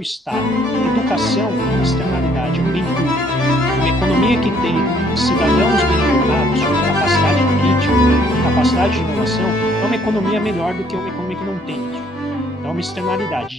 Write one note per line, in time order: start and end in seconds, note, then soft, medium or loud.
0.28 0.69 A1 medium
0.28 0.69 A2 medium
0.28 0.41 A3 loud
0.28 1.53 C4 medium
0.28 1.54 E4 medium
0.28 1.55 A4 medium
0.28 0.42 A4 medium
0.28 0.36 A5 loud
0.33 0.67 A2 medium
0.33 0.41 C4 medium
0.42 0.47 B3 medium
0.42 0.53 B4 medium
0.42 0.53 B5 loud
0.53 0.61 C4 medium
0.53 0.64 C4 medium
0.53 0.64 C5 medium
0.53 0.63 C6 loud
0.63 0.76 D4 medium
0.63 0.74 D5 medium
0.63 0.68 D6 medium
0.74 1.11 A1 medium
0.74 1.11 A2 medium
0.74 1.09 A2 medium
0.74 0.82 C4 medium
0.74 0.87 C4 loud
0.74 0.85 C5 loud
0.74 0.78 C6 loud
0.85 0.97 B3 medium
0.85 0.95 B4 medium
0.85 0.95 B5 medium
0.95 1.03 C4 medium
0.95 1.08 C4 medium
0.95 0.99 C5 medium
0.95 1.06 C6 loud
1.05 1.16 D4 medium
1.05 1.16 D5 medium
1.05 1.10 D6 medium
1.16 1.54 A1 medium
1.16 1.54 A2 medium
1.16 1.51 A2 medium
1.16 1.24 C4 medium
1.16 1.28 E4 medium
1.16 1.27 E5 loud
1.16 1.27 E6 medium
1.26 1.47 C4 medium
1.26 1.48 C5 loud
1.26 1.35 C6 medium
1.38 1.46 C4 medium
1.47 1.61 B3 medium
1.47 1.58 B4 medium
1.47 1.59 B5 medium
1.55 1.96 C2 medium
1.55 1.96 C3 medium
1.55 2.79 C4 medium
1.55 2.80 E4 medium
1.55 1.66 E4 medium
1.55 2.81 A4 medium
1.55 1.69 A4 medium
1.55 1.62 A5 loud
1.59 1.93 C3 medium
1.59 1.71 A3 loud
1.68 1.79 G3 medium
1.68 1.79 G4 medium
1.68 1.80 G5 medium
1.79 1.90 F3 medium
1.79 1.88 E4 medium
1.79 1.90 F4 medium
1.79 1.90 F5 medium
1.90 2.01 E3 medium
1.90 2.00 E4 medium
1.90 2.01 E5 medium
2.00 2.38 C2 medium
2.00 2.38 C3 medium
2.00 2.35 C3 medium
2.00 2.13 G3 medium
2.00 2.09 E4 medium
2.00 2.11 G4 loud
2.00 2.11 G5 medium
2.12 2.23 F3 medium
2.12 2.16 F4 medium
2.12 2.22 F5 medium
2.22 2.32 E3 medium
2.22 2.30 E4 medium
2.22 2.32 E4 medium
2.22 2.26 E5 medium
2.32 2.37 D3 medium
2.32 2.43 D4 medium
2.32 2.37 D5 medium
2.43 2.80 C2 medium
2.43 2.80 C3 medium
2.43 2.77 C3 medium
2.43 2.53 E3 medium
2.43 2.53 E4 medium
2.43 2.52 E4 medium
2.43 2.53 E5 medium
2.53 2.58 F3 medium
2.53 2.64 F4 medium
2.53 2.64 F5 medium
2.63 2.69 G3 medium
2.63 2.73 E4 medium
2.63 2.68 G4 medium
2.63 2.74 G5 medium
2.73 2.85 A3 medium
2.73 2.84 A4 medium
2.73 2.85 A5 loud
2.81 3.22 C2 medium
2.81 3.22 C3 medium
2.81 4.05 C4 medium
2.81 4.06 E4 medium
2.81 4.07 G4 medium
2.81 2.95 C5 loud
2.81 2.95 C6 loud
2.85 3.19 C3 medium
2.85 2.90 C4 loud
2.85 2.94 E4 medium
2.95 3.00 D4 medium
2.95 3.05 D5 medium
2.95 3.00 D6 loud
3.05 3.17 E4 medium
3.05 3.15 E4 medium
3.05 3.16 E5 medium
3.05 3.16 E6 loud
3.15 3.22 F4 medium
3.15 3.26 F5 medium
3.15 3.27 F6 loud
3.26 3.64 C2 medium
3.26 3.64 C3 medium
3.26 3.62 C3 medium
3.26 3.36 E4 medium
3.26 3.38 E4 medium
3.26 3.37 E5 loud
3.26 3.31 E6 loud
3.37 3.51 D4 loud
3.37 3.48 D5 medium
3.37 3.48 D6 loud
3.47 3.56 E4 medium
3.47 3.59 E4 medium
3.47 3.58 E5 medium
3.47 3.58 E6 loud
3.59 3.71 F4 medium
3.59 3.69 F5 medium
3.59 3.69 F6 medium
3.69 4.06 C2 medium
3.69 4.06 C3 medium
3.69 4.04 C3 medium
3.69 3.77 E4 medium
3.69 3.80 G4 loud
3.69 3.80 G5 loud
3.69 3.79 G6 loud
3.80 3.89 E4 medium
3.80 4.00 E5 loud
3.80 3.88 E6 medium
3.91 3.99 E4 medium
4.00 4.06 D4 loud
4.00 4.11 D5 medium
4.00 4.11 D6 medium
4.08 4.48 E1 medium
4.08 4.49 E2 medium
4.08 5.31 C4 medium
4.08 5.32 E4 medium
4.08 5.33 G4 medium
4.08 4.15 C5 loud
4.08 4.21 C6 loud
4.12 4.46 E2 medium
4.12 4.24 C4 medium
4.12 4.20 E4 medium
4.21 4.33 B3 medium
4.21 4.32 B4 medium
4.21 4.32 B5 loud
4.31 4.43 A3 medium
4.31 4.41 E4 medium
4.31 4.42 A4 medium
4.31 4.35 A5 loud
4.42 4.56 G3 medium
4.42 4.54 G4 medium
4.42 4.47 G5 loud
4.53 4.90 E1 medium
4.53 4.90 E2 medium
4.53 4.88 E2 medium
4.53 4.66 B3 loud
4.53 4.62 E4 medium
4.53 4.64 B4 loud
4.53 4.63 B5 loud
4.64 4.75 A3 medium
4.64 4.74 A4 medium
4.64 4.74 A5 medium
4.74 4.88 G3 medium
4.74 4.82 E4 medium
4.74 4.85 G4 medium
4.74 4.79 G5 loud
4.85 4.95 F3 loud
4.85 4.95 F4 medium
4.85 4.95 F5 medium
4.95 5.32 E1 medium
4.95 5.32 E2 medium
4.95 5.30 E2 medium
4.95 5.08 G3 medium
4.95 5.03 E4 medium
4.95 5.06 G4 loud
4.95 5.06 G5 loud
5.06 5.16 A3 medium
5.06 5.16 A4 loud
5.06 5.16 A5 medium
5.15 5.27 B3 loud
5.15 5.23 E4 medium
5.15 5.26 B4 loud
5.15 5.20 B5 loud
5.26 5.36 C4 loud
5.26 5.36 C5 medium
5.26 5.31 C6 loud
5.33 5.74 D2 loud
5.33 6.57 A3 medium
5.33 5.49 D4 loud
5.33 6.58 F4 medium
5.33 6.58 A4 medium
5.33 5.47 D5 loud
5.33 5.41 D6 loud
5.37 5.74 D2 loud
5.37 5.71 D2 medium
5.37 5.45 F4 medium
5.46 5.60 E4 loud
5.46 5.50 E5 loud
5.46 5.58 E6 loud
5.56 5.66 F4 medium
5.56 5.67 F4 loud
5.56 5.67 F5 loud
5.56 5.68 F6 loud
5.68 5.80 G4 loud
5.68 5.78 G5 loud
5.68 5.79 G6 loud
5.78 6.16 D2 loud
5.78 6.13 D2 medium
5.78 5.86 F4 medium
5.78 5.88 F4 loud
5.78 5.89 F5 loud
5.78 5.89 F6 loud
5.89 5.93 E4 loud
5.89 6.00 E5 loud
5.89 6.00 E6 loud
5.99 6.12 D4 loud
5.99 6.07 F4 medium
5.99 6.10 D5 loud
5.99 6.10 D6 loud
6.11 6.21 C4 loud
6.11 6.21 C5 loud
6.11 6.21 C6 loud
6.20 6.57 D2 medium
6.20 6.58 D2 loud
6.20 6.55 D2 medium
6.20 6.26 B3 medium
6.20 6.28 F4 medium
6.20 6.31 B4 loud
6.20 6.31 B5 loud
6.31 6.39 A3 loud
6.31 6.52 A4 loud
6.31 6.52 A5 loud
6.41 6.49 F4 medium
6.52 6.56 C4 loud
6.52 6.57 C5 loud
6.52 6.63 C6 loud
6.59 6.99 G1 loud
6.59 7.83 B3 medium
6.59 6.72 D4 loud
6.59 7.84 F4 medium
6.59 6.70 F4 medium
6.59 7.84 G4 medium
6.59 6.73 D6 loud
6.63 7.00 G2 loud
6.63 6.97 G2 medium
6.63 6.67 D5 loud
6.73 6.83 E4 loud
6.73 6.84 E5 loud
6.73 6.77 E6 loud
6.83 6.91 F4 medium
6.83 6.88 F4 loud
6.83 6.94 F5 loud
6.83 6.87 F6 loud
6.94 7.04 G4 loud
6.94 7.05 G5 loud
6.94 7.04 G6 loud
7.04 7.41 G1 loud
7.04 7.39 G2 medium
7.04 7.42 G2 loud
7.04 7.12 F4 medium
7.04 7.16 F4 loud
7.04 7.09 F5 loud
7.04 7.15 F6 loud
7.15 7.27 E4 loud
7.15 7.20 E5 loud
7.15 7.25 E6 loud
7.25 7.36 D4 loud
7.25 7.33 F4 medium
7.25 7.36 D5 loud
7.25 7.35 D6 loud
7.36 7.46 C4 loud
7.36 7.46 C5 loud
7.36 7.46 C6 loud
7.46 7.83 G1 medium
7.46 7.84 G2 loud
7.46 7.81 G2 medium
7.46 7.51 B3 loud
7.46 7.54 F4 medium
7.46 7.51 B4 loud
7.46 7.57 B5 loud
7.57 7.78 C4 loud
7.57 7.78 C5 loud
7.57 7.78 C6 medium
7.67 7.75 F4 medium
7.78 7.90 D4 loud
7.78 7.89 D5 loud
7.78 7.83 D6 loud
7.84 8.27 B3 medium
7.84 8.28 F4 medium
7.84 8.29 A4 medium
7.88 8.26 D2 loud
7.88 8.23 D2 medium
7.88 8.26 D2 medium
7.88 8.12 B3 loud
7.88 7.97 D4 loud
7.88 8.09 B4 loud
7.88 8.09 B5 loud
8.09 8.22 A3 loud
8.09 8.17 D4 medium
8.09 8.21 A4 loud
8.09 8.20 A5 loud
8.20 8.30 G3 medium
8.20 8.31 G4 loud
8.20 8.31 G5 loud
8.27 8.68 E1 loud
8.27 8.43 A3 loud
8.27 8.70 C4 medium
8.27 8.39 C4 medium
8.27 8.69 E4 medium
8.27 8.72 A4 medium
8.27 8.41 A5 loud
8.31 8.68 E2 loud
8.31 8.65 E2 medium
8.31 8.36 A4 loud
8.42 8.63 B3 loud
8.42 8.63 B4 loud
8.42 8.63 B5 loud
8.52 8.60 C4 medium
8.62 8.74 C4 loud
8.62 8.74 C5 loud
8.62 8.74 C6 medium
8.69 8.81 G#3 medium
8.69 9.13 B3 medium
8.69 8.83 B3 loud
8.69 9.13 E4 medium
8.69 9.15 G#4 medium
8.69 8.84 B5 loud
8.74 9.11 E1 medium
8.74 9.11 E2 medium
8.74 9.09 E2 medium
8.74 8.85 B4 loud
8.83 8.91 A3 medium
8.83 9.06 A4 loud
8.83 9.06 A5 medium
8.95 9.03 G#3 medium
9.05 9.18 G#3 medium
9.05 9.17 G#4 medium
9.05 9.17 G#5 loud
9.13 9.55 A1 medium
9.13 9.55 A2 loud
9.13 10.24 A3 loud
9.13 10.40 C4 medium
9.13 10.41 E4 medium
9.13 10.42 A4 medium
9.13 10.24 A5 loud
9.17 9.52 A2 medium
9.17 9.25 C4 medium
9.17 10.23 A4 loud
9.39 9.47 C4 medium
9.60 9.98 A1 medium
9.60 9.98 A2 medium
9.60 9.95 A2 medium
9.60 9.68 C4 medium
9.81 9.89 C4 medium
10.03 10.41 A1 medium
10.03 10.41 A2 medium
10.03 10.38 A2 medium
10.03 10.11 C4 medium
10.24 10.33 C4 medium
10.24 10.34 E4 medium
10.24 10.34 E5 medium
10.35 10.40 F4 medium
10.35 10.46 F5 medium
10.42 11.68 E1 medium
10.42 11.68 E2 medium
10.42 12.95 E3 medium
10.42 11.67 B3 soft
10.42 11.68 E4 soft
10.42 11.68 G4 soft
10.42 10.66 G4 medium
10.42 12.95 B4 medium
10.42 10.67 G5 medium
10.47 11.69 E2 soft
10.66 10.87 F#4 medium
10.66 10.88 F#5 soft
10.88 11.10 E4 medium
10.88 11.09 E5 medium
11.09 11.30 D4 medium
11.09 11.30 D5 soft
11.30 11.43 E4 medium
11.30 11.41 E5 soft
11.41 11.62 D4 medium
11.41 11.62 D5 soft
11.61 11.74 C4 medium
11.61 11.72 C5 soft
11.68 13.49 G1 soft
11.68 12.93 B3 soft
11.68 11.95 B3 medium
11.68 12.94 E4 soft
11.68 12.94 G4 soft
11.68 11.80 B4 medium
11.72 13.49 G2 medium
11.72 13.49 G2 soft
11.93 12.13 E4 medium
11.93 12.01 E5 medium
12.14 12.37 D4 medium
12.14 12.22 D5 soft
12.35 12.56 C4 medium
12.35 12.56 C5 medium
12.56 12.79 B3 medium
12.56 12.65 B4 soft
12.77 12.90 F#4 medium
12.77 12.88 F#5 medium
12.89 12.98 G4 medium
12.89 12.99 G5 soft
12.94 13.49 B3 soft
12.94 13.49 D4 soft
12.94 13.49 G4 soft
12.99 13.49 G3 medium
12.99 13.19 B4 medium
12.99 13.49 B4 soft
12.99 13.20 B5 medium
13.19 13.27 A4 medium
13.19 13.41 A5 medium
13.40 13.49 G4 medium
13.40 13.49 G5 medium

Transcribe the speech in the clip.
Estado. Educação é uma externalidade, é um bem público. Uma economia que tem cidadãos bem educados, com capacidade crítica, com capacidade de inovação, é uma economia melhor do que uma economia que não tem isso. Então, é uma externalidade.